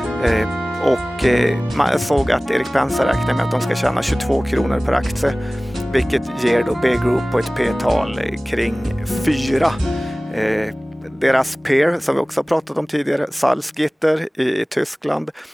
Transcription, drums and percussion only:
0.03 kick soft
0.03 closed hi-hat soft
0.03 shaker medium
0.26 kick medium
0.26 cross-stick medium
0.26 closed hi-hat soft
0.26 shaker medium
0.50 closed hi-hat soft
0.50 shaker soft
0.74 closed hi-hat soft
0.98 kick soft
0.98 closed hi-hat soft
0.98 shaker medium
1.21 kick medium
1.21 cross-stick medium
1.21 closed hi-hat soft
1.21 shaker medium
1.46 closed hi-hat soft
1.46 shaker soft
1.70 snare soft
1.70 shaker medium
1.86 mid tom soft
1.94 shaker medium
2.02 floor tom medium
2.17 kick medium
2.17 closed hi-hat medium
2.17 shaker medium
2.41 closed hi-hat soft
2.41 shaker soft
2.64 cross-stick medium
2.64 closed hi-hat soft
2.89 kick soft
2.89 closed hi-hat soft
2.89 shaker medium
3.12 kick medium
3.12 closed hi-hat soft
3.12 shaker medium
3.36 closed hi-hat soft
3.36 shaker soft
3.60 cross-stick medium
3.60 closed hi-hat soft
3.60 shaker soft
3.84 kick soft
3.84 closed hi-hat soft
3.84 shaker medium
4.08 kick medium
4.08 cross-stick medium
4.08 closed hi-hat medium
4.08 shaker medium
4.32 closed hi-hat soft
4.32 shaker soft
4.56 closed hi-hat soft
4.80 kick soft
4.80 closed hi-hat soft
4.80 shaker medium
5.03 kick medium
5.03 cross-stick medium
5.03 closed hi-hat soft
5.03 shaker medium
5.27 closed hi-hat soft
5.27 shaker soft
5.51 closed hi-hat soft
5.51 shaker medium
5.74 kick soft
5.74 cross-stick medium
5.74 closed hi-hat soft
5.74 shaker medium
5.99 kick medium
5.99 closed hi-hat soft
5.99 shaker medium
6.22 closed hi-hat soft
6.22 shaker soft
6.46 cross-stick medium
6.46 closed hi-hat soft
6.46 shaker soft
6.70 kick soft
6.70 closed hi-hat soft
6.70 shaker medium
6.93 kick medium
6.93 closed hi-hat soft
6.93 shaker medium
7.17 closed hi-hat soft
7.17 shaker soft
7.41 cross-stick medium
7.41 closed hi-hat soft
7.41 shaker medium
7.64 kick soft
7.64 closed hi-hat soft
7.64 shaker medium
7.89 kick medium
7.89 cross-stick medium
7.89 closed hi-hat medium
7.89 shaker medium
8.13 closed hi-hat soft
8.13 shaker soft
8.36 closed hi-hat soft
8.36 shaker soft
8.60 kick soft
8.60 closed hi-hat soft
8.60 shaker medium
8.84 kick medium
8.84 high tom soft
8.84 shaker medium
9.00 kick soft
9.08 shaker soft
9.16 mid tom soft
9.31 mid tom soft
9.31 shaker soft
9.47 floor tom medium
9.55 shaker medium
9.64 snare medium
9.79 kick medium
9.79 crash medium
9.79 shaker medium

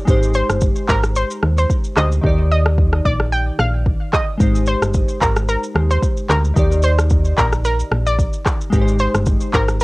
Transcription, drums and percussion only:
0.08 kick loud
0.08 shaker medium
0.23 shaker medium
0.34 shaker medium
0.50 cross-stick loud
0.50 shaker medium
0.61 kick loud
0.61 shaker medium
0.76 shaker medium
0.89 kick medium
0.89 clap loud
0.89 shaker medium
1.03 cross-stick medium
1.03 shaker medium
1.16 shaker medium
1.31 shaker medium
1.43 cross-stick medium
1.58 shaker medium
1.70 kick loud
1.70 shaker medium
1.84 shaker soft
1.97 cross-stick medium
1.97 clap medium
1.97 shaker medium
2.12 shaker medium
2.24 kick loud
2.66 cross-stick loud
2.78 kick loud
2.93 cross-stick medium
3.05 kick medium
3.20 cross-stick medium
3.59 cross-stick loud
3.86 kick medium
4.13 kick loud
4.13 cross-stick medium
4.13 clap medium
4.40 kick loud
4.40 shaker medium
4.55 shaker medium
4.66 shaker medium
4.82 cross-stick loud
4.82 shaker medium
4.94 kick loud
4.94 shaker medium
5.08 shaker soft
5.22 kick medium
5.22 clap loud
5.22 shaker medium
5.36 cross-stick loud
5.36 shaker medium
5.48 shaker medium
5.63 shaker medium
5.76 cross-stick loud
5.91 shaker medium
6.02 kick loud
6.02 shaker medium
6.17 shaker soft
6.30 cross-stick medium
6.30 clap medium
6.30 shaker medium
6.45 shaker medium
6.57 kick loud
6.57 shaker medium
6.72 shaker medium
6.83 shaker medium
6.99 cross-stick loud
6.99 shaker medium
7.10 kick loud
7.10 shaker medium
7.25 shaker soft
7.38 kick medium
7.38 clap medium
7.38 shaker medium
7.52 cross-stick medium
7.52 shaker medium
7.64 shaker medium
7.80 shaker medium
7.92 cross-stick loud
8.07 shaker medium
8.19 kick medium
8.19 shaker medium
8.33 shaker soft
8.46 kick medium
8.46 cross-stick medium
8.46 clap medium
8.46 shaker medium
8.61 shaker medium
8.73 kick loud
8.73 shaker medium
8.88 shaker medium
8.99 shaker medium
9.15 cross-stick loud
9.15 shaker medium
9.26 kick loud
9.26 shaker medium
9.41 shaker medium
9.54 kick medium
9.54 clap medium
9.54 shaker medium
9.68 cross-stick medium
9.68 shaker medium
9.80 shaker medium

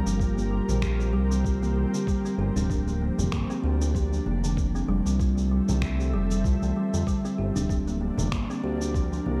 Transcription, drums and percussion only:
0.06 muted conga soft
0.06 cabasa medium
0.20 kick loud
0.20 cabasa medium
0.38 cabasa soft
0.68 high conga medium
0.68 low conga medium
0.68 cabasa medium
0.82 finger snap medium
0.82 kick loud
0.82 cabasa medium
1.01 cabasa soft
1.32 muted conga soft
1.32 cabasa medium
1.45 kick loud
1.45 cabasa medium
1.62 high conga medium
1.62 cabasa soft
1.94 cabasa medium
2.07 kick loud
2.07 cabasa medium
2.26 cabasa soft
2.56 muted conga soft
2.56 low conga medium
2.56 cabasa medium
2.70 kick loud
2.70 cabasa medium
2.88 cabasa soft
3.19 high conga medium
3.19 low conga medium
3.19 cabasa medium
3.32 finger snap medium
3.32 kick loud
3.32 cabasa medium
3.50 cabasa soft
3.82 cabasa medium
3.95 kick loud
3.95 cabasa medium
4.13 cabasa soft
4.26 muted conga soft
4.26 high conga medium
4.44 cabasa medium
4.57 kick loud
4.57 cabasa medium
4.76 cabasa soft
5.06 muted conga soft
5.06 cabasa medium
5.20 kick loud
5.20 cabasa medium
5.38 cabasa soft
5.68 high conga medium
5.68 low conga medium
5.68 cabasa medium
5.82 finger snap medium
5.82 kick loud
5.82 cabasa soft
6.00 cabasa soft
6.30 muted conga soft
6.30 cabasa medium
6.44 kick loud
6.44 cabasa medium
6.62 high conga medium
6.62 cabasa soft
6.94 cabasa medium
7.07 kick medium
7.07 cabasa medium
7.25 cabasa soft
7.55 muted conga soft
7.55 low conga medium
7.55 cabasa medium
7.69 kick loud
7.69 cabasa medium
7.88 cabasa soft
8.18 high conga medium
8.18 low conga medium
8.18 cabasa medium
8.32 finger snap medium
8.32 kick loud
8.32 cabasa soft
8.51 cabasa soft
8.82 cabasa medium
8.94 kick loud
8.94 cabasa medium
9.13 cabasa soft
9.26 muted conga soft
9.26 high conga medium

